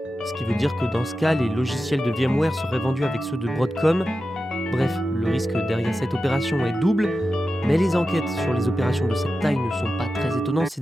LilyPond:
<<
  \new Staff \with { instrumentName = "Clean electric guitar" } { \time 3/4 \key b \dorian \tempo 4 = 101 r16 d''16 cis''16 gis'16 b'16 e''16 cis''16 r16 e''16 r8. | r16 d''16 cis''16 gis'16 b'16 e''16 cis''16 r16 e''16 r8. | r16 e''16 cis''16 gis'16 b'16 fis''16 cis''16 a'16 fis''16 r8. | r16 e''16 cis''16 gis'16 b'16 fis''16 cis''16 a'16 fis''16 r8. |
r16 d''16 cis''16 gis'16 b'16 e''16 cis''16 a'16 e''16 r8. | r16 d''16 cis''16 gis'16 b'16 e''16 cis''16 a'16 e''16 r8. | }
  \new Staff \with { instrumentName = "Marimba" } { \time 3/4 \key b \dorian a'16 r4 r16 d'16 r8 d'16 r16 gis'16 | a'16 r4 r16 d'16 r8 d'16 r16 gis'16 | b'16 r4 r16 e'16 r8 e'16 r16 a'16 | b'16 r4 r16 e'16 r8 e'16 r16 a'16 |
a'16 r4 r16 d'16 r16 gis'16 d'16 r16 gis'16 | a'16 r4 r16 d'16 r16 gis'16 d'16 r16 gis'16 | }
  \new Staff \with { instrumentName = "Cello" } { \clef bass \time 3/4 \key b \dorian r8. gis16 r4 d16 r8 d16 | r8. gis16 r4 d16 r8 d16 | r8. a16 r4 e16 r8 e16 | r8. a16 r4 e16 r8 e16 |
r8. gis16 r4 d16 r8 d16 | r8. gis16 r4 d16 r8 d16 | }
  \new Staff \with { instrumentName = "Double bass section" } { \clef bass \time 3/4 \key b \dorian fis,2.~ | fis,2. | fis,2.~ | fis,2. |
fis,2.~ | fis,2. | }
>>